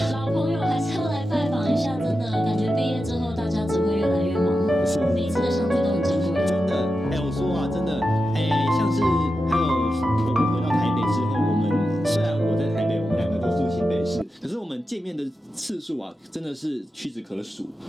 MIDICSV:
0, 0, Header, 1, 2, 480
1, 0, Start_track
1, 0, Key_signature, 3, "major"
1, 0, Tempo, 344234
1, 1351, Time_signature, 3, 2, 24, 8
1, 5167, Tempo, 333890
1, 11401, Key_signature, 0, "minor"
1, 16207, Tempo, 345423
1, 19087, Tempo, 372208
1, 20066, End_track
2, 0, Start_track
2, 0, Title_t, "Grand piano"
2, 0, Program_c, 0, 0
2, 0, Note_on_c, 0, 45, 38
2, 0, Note_on_c, 0, 76, 62
2, 165, Control_c, 0, 64, 127
2, 369, Note_off_c, 0, 45, 0
2, 373, Note_on_c, 0, 73, 58
2, 375, Note_off_c, 0, 76, 0
2, 390, Note_on_c, 0, 52, 28
2, 394, Note_on_c, 0, 57, 28
2, 402, Note_on_c, 0, 61, 30
2, 830, Note_off_c, 0, 52, 0
2, 832, Note_off_c, 0, 57, 0
2, 836, Note_off_c, 0, 61, 0
2, 868, Note_on_c, 0, 78, 69
2, 870, Note_off_c, 0, 73, 0
2, 886, Note_on_c, 0, 52, 29
2, 894, Note_on_c, 0, 57, 28
2, 901, Note_on_c, 0, 61, 34
2, 1310, Note_off_c, 0, 52, 0
2, 1315, Note_off_c, 0, 57, 0
2, 1319, Note_off_c, 0, 61, 0
2, 1348, Note_off_c, 0, 78, 0
2, 1353, Note_on_c, 0, 76, 48
2, 1375, Note_on_c, 0, 44, 37
2, 1376, Control_c, 0, 64, 0
2, 1566, Control_c, 0, 64, 127
2, 1825, Note_off_c, 0, 44, 0
2, 1828, Note_off_c, 0, 76, 0
2, 1835, Note_on_c, 0, 74, 59
2, 1846, Note_on_c, 0, 52, 29
2, 1853, Note_on_c, 0, 59, 29
2, 1860, Note_on_c, 0, 62, 31
2, 2279, Note_off_c, 0, 52, 0
2, 2283, Note_off_c, 0, 59, 0
2, 2286, Note_off_c, 0, 62, 0
2, 2313, Note_on_c, 0, 76, 66
2, 2321, Note_off_c, 0, 74, 0
2, 2332, Note_on_c, 0, 52, 29
2, 2336, Note_on_c, 0, 59, 32
2, 2350, Note_on_c, 0, 62, 32
2, 2754, Note_off_c, 0, 52, 0
2, 2757, Note_off_c, 0, 59, 0
2, 2763, Note_off_c, 0, 76, 0
2, 2764, Note_off_c, 0, 62, 0
2, 2784, Note_on_c, 0, 76, 60
2, 2808, Note_on_c, 0, 45, 36
2, 2818, Control_c, 0, 64, 0
2, 3011, Control_c, 0, 64, 127
2, 3250, Note_on_c, 0, 78, 67
2, 3255, Note_off_c, 0, 45, 0
2, 3256, Note_off_c, 0, 76, 0
2, 3270, Note_on_c, 0, 57, 30
2, 3271, Note_on_c, 0, 52, 31
2, 3273, Note_on_c, 0, 61, 35
2, 3699, Note_off_c, 0, 52, 0
2, 3699, Note_off_c, 0, 57, 0
2, 3701, Note_off_c, 0, 61, 0
2, 3731, Note_on_c, 0, 76, 66
2, 3737, Note_off_c, 0, 78, 0
2, 3751, Note_on_c, 0, 52, 31
2, 3754, Note_on_c, 0, 57, 29
2, 3756, Note_on_c, 0, 61, 29
2, 4174, Note_off_c, 0, 52, 0
2, 4176, Note_off_c, 0, 57, 0
2, 4177, Note_off_c, 0, 61, 0
2, 4235, Note_on_c, 0, 40, 38
2, 4239, Control_c, 0, 64, 0
2, 4454, Control_c, 0, 64, 127
2, 4680, Note_off_c, 0, 40, 0
2, 4695, Note_on_c, 0, 52, 30
2, 4698, Note_on_c, 0, 57, 31
2, 4703, Note_on_c, 0, 61, 35
2, 5123, Note_off_c, 0, 52, 0
2, 5125, Note_off_c, 0, 57, 0
2, 5128, Note_off_c, 0, 61, 0
2, 5147, Note_on_c, 0, 69, 66
2, 5160, Note_off_c, 0, 76, 0
2, 5167, Note_on_c, 0, 52, 30
2, 5169, Note_on_c, 0, 57, 30
2, 5176, Note_on_c, 0, 61, 33
2, 5600, Note_off_c, 0, 52, 0
2, 5602, Note_off_c, 0, 57, 0
2, 5605, Note_off_c, 0, 61, 0
2, 5627, Note_on_c, 0, 73, 63
2, 5638, Note_off_c, 0, 69, 0
2, 5654, Note_on_c, 0, 42, 42
2, 5674, Control_c, 0, 64, 0
2, 5876, Control_c, 0, 64, 127
2, 6093, Note_on_c, 0, 69, 61
2, 6108, Note_off_c, 0, 42, 0
2, 6108, Note_off_c, 0, 73, 0
2, 6123, Note_on_c, 0, 54, 33
2, 6126, Note_on_c, 0, 57, 36
2, 6127, Note_on_c, 0, 61, 37
2, 6560, Note_off_c, 0, 54, 0
2, 6561, Note_off_c, 0, 57, 0
2, 6562, Note_off_c, 0, 61, 0
2, 6575, Note_on_c, 0, 74, 77
2, 6594, Note_off_c, 0, 69, 0
2, 6595, Note_on_c, 0, 57, 31
2, 6596, Note_on_c, 0, 54, 37
2, 6604, Note_on_c, 0, 61, 40
2, 7040, Note_off_c, 0, 57, 0
2, 7041, Note_off_c, 0, 54, 0
2, 7045, Note_off_c, 0, 61, 0
2, 7049, Note_on_c, 0, 73, 61
2, 7077, Note_on_c, 0, 41, 43
2, 7079, Note_off_c, 0, 74, 0
2, 7118, Control_c, 0, 64, 0
2, 7368, Control_c, 0, 64, 127
2, 7536, Note_on_c, 0, 71, 70
2, 7551, Note_off_c, 0, 41, 0
2, 7552, Note_off_c, 0, 73, 0
2, 7559, Note_on_c, 0, 56, 31
2, 7565, Note_on_c, 0, 59, 35
2, 7568, Note_on_c, 0, 61, 37
2, 8006, Note_off_c, 0, 56, 0
2, 8009, Note_off_c, 0, 59, 0
2, 8011, Note_off_c, 0, 61, 0
2, 8036, Note_on_c, 0, 73, 78
2, 8044, Note_off_c, 0, 71, 0
2, 8062, Note_on_c, 0, 56, 37
2, 8065, Note_on_c, 0, 59, 35
2, 8066, Note_on_c, 0, 61, 38
2, 8484, Note_off_c, 0, 73, 0
2, 8489, Note_off_c, 0, 56, 0
2, 8491, Note_off_c, 0, 59, 0
2, 8491, Note_off_c, 0, 61, 0
2, 8505, Note_on_c, 0, 73, 67
2, 8529, Note_on_c, 0, 42, 47
2, 8565, Control_c, 0, 64, 0
2, 8771, Control_c, 0, 64, 127
2, 8977, Note_on_c, 0, 74, 74
2, 8990, Note_off_c, 0, 42, 0
2, 8992, Note_off_c, 0, 73, 0
2, 8999, Note_on_c, 0, 54, 33
2, 9004, Note_on_c, 0, 57, 36
2, 9014, Note_on_c, 0, 61, 36
2, 9444, Note_off_c, 0, 54, 0
2, 9447, Note_off_c, 0, 57, 0
2, 9452, Note_off_c, 0, 61, 0
2, 9479, Note_on_c, 0, 73, 65
2, 9482, Note_off_c, 0, 74, 0
2, 9501, Note_on_c, 0, 54, 39
2, 9502, Note_on_c, 0, 57, 38
2, 9517, Note_on_c, 0, 61, 39
2, 9927, Note_off_c, 0, 54, 0
2, 9928, Note_off_c, 0, 57, 0
2, 9936, Note_off_c, 0, 61, 0
2, 9966, Note_on_c, 0, 37, 47
2, 9995, Control_c, 0, 64, 0
2, 10196, Control_c, 0, 64, 127
2, 10422, Note_off_c, 0, 37, 0
2, 10424, Note_on_c, 0, 57, 34
2, 10425, Note_on_c, 0, 54, 40
2, 10435, Note_on_c, 0, 61, 41
2, 10869, Note_off_c, 0, 54, 0
2, 10869, Note_off_c, 0, 57, 0
2, 10875, Note_off_c, 0, 61, 0
2, 10912, Note_on_c, 0, 54, 37
2, 10917, Note_off_c, 0, 73, 0
2, 10923, Note_on_c, 0, 57, 34
2, 10926, Note_on_c, 0, 61, 43
2, 11345, Note_off_c, 0, 54, 0
2, 11351, Note_off_c, 0, 57, 0
2, 11353, Note_off_c, 0, 61, 0
2, 11366, Note_on_c, 0, 81, 75
2, 11381, Note_on_c, 0, 45, 53
2, 11429, Control_c, 0, 64, 0
2, 11619, Control_c, 0, 64, 127
2, 11842, Note_off_c, 0, 45, 0
2, 11860, Note_on_c, 0, 52, 38
2, 11870, Note_on_c, 0, 60, 36
2, 12053, Note_off_c, 0, 81, 0
2, 12075, Note_on_c, 0, 81, 82
2, 12298, Note_off_c, 0, 52, 0
2, 12303, Note_off_c, 0, 60, 0
2, 12308, Note_on_c, 0, 84, 79
2, 12328, Note_on_c, 0, 52, 37
2, 12335, Note_off_c, 0, 81, 0
2, 12336, Note_on_c, 0, 60, 43
2, 12778, Note_off_c, 0, 52, 0
2, 12782, Note_off_c, 0, 60, 0
2, 12782, Note_off_c, 0, 84, 0
2, 12803, Note_on_c, 0, 84, 80
2, 12821, Note_on_c, 0, 40, 48
2, 12864, Control_c, 0, 64, 0
2, 13120, Control_c, 0, 64, 127
2, 13293, Note_off_c, 0, 40, 0
2, 13304, Note_on_c, 0, 52, 38
2, 13309, Note_on_c, 0, 60, 37
2, 13531, Note_on_c, 0, 86, 83
2, 13544, Note_off_c, 0, 84, 0
2, 13754, Note_off_c, 0, 52, 0
2, 13756, Note_off_c, 0, 60, 0
2, 13770, Note_on_c, 0, 84, 73
2, 13791, Note_on_c, 0, 52, 36
2, 13793, Note_on_c, 0, 60, 36
2, 13795, Note_off_c, 0, 86, 0
2, 14237, Note_off_c, 0, 52, 0
2, 14239, Note_off_c, 0, 60, 0
2, 14258, Note_on_c, 0, 83, 72
2, 14276, Note_off_c, 0, 84, 0
2, 14286, Note_on_c, 0, 45, 44
2, 14323, Control_c, 0, 64, 0
2, 14543, Control_c, 0, 64, 127
2, 14732, Note_on_c, 0, 86, 84
2, 14753, Note_off_c, 0, 45, 0
2, 14753, Note_off_c, 0, 83, 0
2, 14757, Note_on_c, 0, 53, 31
2, 14761, Note_on_c, 0, 59, 34
2, 14764, Note_on_c, 0, 62, 39
2, 15201, Note_off_c, 0, 53, 0
2, 15204, Note_off_c, 0, 59, 0
2, 15205, Note_off_c, 0, 62, 0
2, 15224, Note_on_c, 0, 81, 76
2, 15238, Note_off_c, 0, 86, 0
2, 15242, Note_on_c, 0, 53, 36
2, 15251, Note_on_c, 0, 59, 35
2, 15254, Note_on_c, 0, 62, 34
2, 15678, Note_off_c, 0, 53, 0
2, 15683, Note_off_c, 0, 59, 0
2, 15685, Note_off_c, 0, 62, 0
2, 15691, Note_on_c, 0, 83, 77
2, 15714, Note_on_c, 0, 44, 43
2, 15717, Note_off_c, 0, 81, 0
2, 15760, Control_c, 0, 64, 0
2, 16008, Control_c, 0, 64, 127
2, 16149, Note_on_c, 0, 80, 62
2, 16178, Note_on_c, 0, 52, 38
2, 16181, Note_on_c, 0, 59, 35
2, 16182, Note_off_c, 0, 44, 0
2, 16185, Note_off_c, 0, 83, 0
2, 16187, Note_on_c, 0, 62, 39
2, 16627, Note_off_c, 0, 52, 0
2, 16629, Note_off_c, 0, 59, 0
2, 16632, Note_off_c, 0, 62, 0
2, 16653, Note_on_c, 0, 71, 66
2, 16663, Note_off_c, 0, 80, 0
2, 16669, Note_on_c, 0, 52, 31
2, 16674, Note_on_c, 0, 59, 34
2, 16685, Note_on_c, 0, 62, 36
2, 17108, Note_off_c, 0, 52, 0
2, 17111, Note_off_c, 0, 59, 0
2, 17117, Note_off_c, 0, 62, 0
2, 17127, Note_on_c, 0, 74, 71
2, 17146, Note_on_c, 0, 45, 44
2, 17149, Note_off_c, 0, 71, 0
2, 17195, Control_c, 0, 64, 0
2, 17414, Control_c, 0, 64, 127
2, 17602, Note_on_c, 0, 72, 50
2, 17618, Note_off_c, 0, 45, 0
2, 17620, Note_on_c, 0, 52, 32
2, 17622, Note_off_c, 0, 74, 0
2, 17625, Note_on_c, 0, 57, 31
2, 17635, Note_on_c, 0, 64, 39
2, 18079, Note_off_c, 0, 52, 0
2, 18082, Note_off_c, 0, 57, 0
2, 18087, Note_off_c, 0, 64, 0
2, 18107, Note_on_c, 0, 76, 64
2, 18121, Note_off_c, 0, 72, 0
2, 18132, Note_on_c, 0, 52, 34
2, 18133, Note_on_c, 0, 57, 29
2, 18140, Note_on_c, 0, 64, 34
2, 18562, Note_off_c, 0, 52, 0
2, 18563, Note_off_c, 0, 57, 0
2, 18567, Note_off_c, 0, 64, 0
2, 18592, Note_on_c, 0, 74, 60
2, 18597, Note_off_c, 0, 76, 0
2, 18605, Note_on_c, 0, 41, 38
2, 18643, Control_c, 0, 64, 0
2, 18828, Control_c, 0, 64, 127
2, 19050, Note_on_c, 0, 77, 54
2, 19067, Note_on_c, 0, 53, 31
2, 19068, Note_off_c, 0, 41, 0
2, 19076, Note_off_c, 0, 74, 0
2, 19077, Note_on_c, 0, 57, 30
2, 19077, Note_on_c, 0, 69, 30
2, 19504, Note_off_c, 0, 53, 0
2, 19509, Note_off_c, 0, 57, 0
2, 19509, Note_off_c, 0, 69, 0
2, 19528, Note_on_c, 0, 74, 51
2, 19544, Note_off_c, 0, 77, 0
2, 19549, Note_on_c, 0, 53, 28
2, 19553, Note_on_c, 0, 57, 30
2, 19555, Note_on_c, 0, 69, 32
2, 19992, Note_off_c, 0, 53, 0
2, 19994, Note_off_c, 0, 57, 0
2, 19995, Note_off_c, 0, 69, 0
2, 20031, Note_off_c, 0, 74, 0
2, 20066, End_track
0, 0, End_of_file